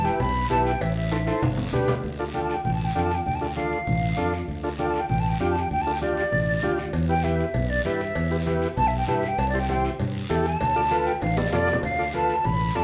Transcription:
0.04 transistor combo organ E4 G4 B4, flute G5, short guiro
0.20 fingered electric bass B1, flute B5, cowbell, high conga, low conga, long guiro
0.50 fingered electric bass B1, transistor combo organ E4 G4 B4, flute A5, cowbell, high conga, low timbale, short guiro
0.66 flute G5, short guiro
0.81 fingered electric bass A1, flute E5, cowbell, high conga, long guiro
0.96 flute E5
1.11 transistor combo organ E4 A4 C5, cowbell, high timbale, short guiro
1.27 transistor combo organ E4 A4 C5, high timbale, short guiro
1.42 fingered electric bass G1, cowbell, low conga, high timbale, long guiro
1.57 low conga
1.73 fingered electric bass D2, transistor combo organ D4 G4 B4, cowbell, low conga, short guiro
1.88 low conga, low timbale, short guiro
2.03 fingered electric bass D2, high conga, long guiro
2.19 transistor combo organ D4 F4 A4
2.34 transistor combo organ D4 F4 A4, flute G5, high conga, short guiro
2.44 flute A5
2.49 short guiro
2.54 flute G5
2.64 fingered electric bass A1, flute G5, high conga, low conga, long guiro
2.74 flute A5
2.85 flute G5
2.94 fingered electric bass F2, transistor combo organ D4 F4 A4, flute G5, high conga, short guiro
3.04 flute A5
3.11 flute G5, short guiro
3.25 fingered electric bass D2, flute G5, high conga, low conga, long guiro
3.35 flute A5
3.41 transistor combo organ D4 F4 A4
3.46 flute G5
3.56 transistor combo organ D4 F4 A4, flute F5, high conga, short guiro
3.72 short guiro
3.87 fingered electric bass A1, high conga, low conga, long guiro
4.17 fingered electric bass F2, transistor combo organ D4 F4 A4, high conga, short guiro
4.33 short guiro
4.48 fingered electric bass D2, high conga, long guiro
4.63 transistor combo organ D4 F4 A4
4.79 transistor combo organ D4 F4 A4, flute G5, high conga, short guiro
4.89 flute A5
4.94 short guiro
4.99 flute G5
5.09 fingered electric bass A1, flute G5, high conga, low conga, long guiro
5.20 flute A5
5.30 flute G5
5.40 fingered electric bass F2, transistor combo organ D4 F4 G4, flute G5, high conga, short guiro
5.51 flute A5
5.55 short guiro
5.60 flute G5
5.71 fingered electric bass D2, flute G5, high conga, long guiro
5.82 flute A5
5.87 transistor combo organ D4 F4 A4
5.92 flute G5
6.02 transistor combo organ D4 F4 G4, flute D5, high conga, short guiro
6.17 short guiro
6.32 fingered electric bass A1, high conga, low conga, long guiro
6.63 fingered electric bass D2, transistor combo organ D4 F4 G4, high conga, short guiro
6.78 short guiro
6.93 fingered electric bass E2, cowbell, long guiro
7.09 transistor combo organ E4 G4 B4, flute G5
7.24 transistor combo organ E4 G4 B4, flute E5, cowbell, high conga, short guiro
7.39 short guiro
7.54 fingered electric bass B1, cowbell, high conga, low conga, long guiro
7.70 flute D5
7.85 fingered electric bass G2, transistor combo organ E4 G4 B4, flute E5, cowbell, high conga, low timbale, short guiro
8.00 short guiro
8.15 fingered electric bass E2, cowbell, high conga, long guiro
8.31 transistor combo organ E4 G4 B4
8.46 transistor combo organ E4 G4 B4, cowbell, high conga, short guiro
8.62 short guiro
8.77 fingered electric bass B1, flute A5, cowbell, high conga, low conga, long guiro
8.88 flute E5
8.98 flute G5
9.08 fingered electric bass G2, transistor combo organ E4 G4 B4, flute A5, cowbell, high conga, low conga, short guiro
9.18 flute E5
9.23 short guiro
9.28 flute G5
9.38 fingered electric bass C2, flute A5, cowbell, high conga, long guiro
9.49 flute D5
9.54 transistor combo organ E4 G4 C5
9.59 flute G5
9.69 transistor combo organ E4 G4 C5, flute G5, cowbell, high conga, short guiro
9.84 short guiro
10.00 fingered electric bass G2, cowbell, high conga, low conga, long guiro
10.29 fingered electric bass E2, transistor combo organ E4 G4 A4, cowbell, high conga, low timbale, short guiro
10.45 flute A5, short guiro
10.61 fingered electric bass D2, cowbell, high conga, low conga, long guiro
10.76 transistor combo organ F4 A4 D5
10.91 transistor combo organ F4 A4 B4, cowbell, high conga, short guiro
11.06 flute G5, short guiro
11.22 fingered electric bass A1, flute F5, cowbell, high conga, high timbale, long guiro
11.37 flute D5, low timbale
11.42 high conga
11.52 fingered electric bass F2, transistor combo organ F4 A4 D5, flute D5, cowbell, low conga, low timbale, short guiro
11.68 low timbale, short guiro
11.73 low conga
11.83 fingered electric bass D2, flute F5, cowbell, high conga, long guiro
11.98 transistor combo organ F4 A4 D5
12.14 transistor combo organ F4 A4 B4, flute A5, cowbell, high conga, short guiro
12.29 short guiro
12.44 fingered electric bass A1, flute B5, cowbell, high conga, low conga, long guiro
12.75 fingered electric bass F2, transistor combo organ F4 A4 D5, flute A5, cowbell, high conga, low timbale, short guiro

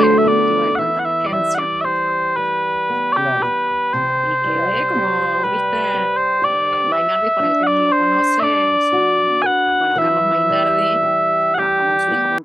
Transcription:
Already playing: steel-string acoustic guitar D2 D3 A3 B3 F#4, brass ensemble F#3 D4 B4, cello B3
0.03 bagpipes C5
0.18 bagpipes E5
0.25 steel-string acoustic guitar B3, bagpipes D5
0.75 steel-string acoustic guitar E3, bagpipes E5 F#5
0.99 bagpipes F#5
1.05 bagpipes E5
1.26 bagpipes D5
1.32 steel-string acoustic guitar G3, bagpipes E5
1.55 bagpipes D5 F#5
1.81 steel-string acoustic guitar G4, bagpipes C5 E5
2.36 steel-string acoustic guitar G3, bagpipes B4
2.89 steel-string acoustic guitar B3
3.13 bagpipes G4 D5
3.40 steel-string acoustic guitar G4, bagpipes B4
3.93 steel-string acoustic guitar C3, bagpipes C5
4.44 steel-string acoustic guitar G3
4.95 steel-string acoustic guitar G4
5.44 steel-string acoustic guitar G3, bagpipes B4
5.93 steel-string acoustic guitar C4
6.17 bagpipes C5
6.42 steel-string acoustic guitar G4, bagpipes D5
6.92 bagpipes E5
7.40 steel-string acoustic guitar D4
7.63 bagpipes D5 F#5
7.92 bagpipes C5
8.40 steel-string acoustic guitar D4, bagpipes D5 E5
8.93 steel-string acoustic guitar F#4
9.42 steel-string acoustic guitar B4, bagpipes G#5
9.46 bagpipes F#5
9.96 steel-string acoustic guitar E3, bagpipes E5
10.50 steel-string acoustic guitar G3
11.03 steel-string acoustic guitar G4
11.54 steel-string acoustic guitar G3, bagpipes F#5
11.59 bagpipes G4
12.11 steel-string acoustic guitar B3

